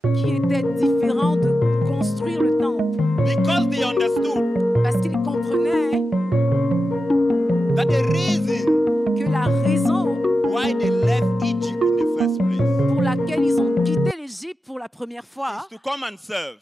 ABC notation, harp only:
X:1
M:4/4
L:1/8
Q:1/4=153
K:Bbm
V:1 name="Harp"
[Dd] [Cc] z [B,B] z [A,A] [B,B] z | [Cc]3 [B,B]4 [Cc] | [Dd] [Cc] z [B,B] z [A,A] [B,B] z | [Cc]3 [B,B]4 [Cc] |
[Dd] [Cc] z [B,B] z [A,A] [B,B] z | [Cc]3 [B,B]4 [Cc] | [Dd] [Cc] z [B,B] z [A,A] [B,B] z | [Cc]3 [B,B]4 [Cc] |
[Dd] [Cc] z [B,B] z [A,A] [B,B] z |]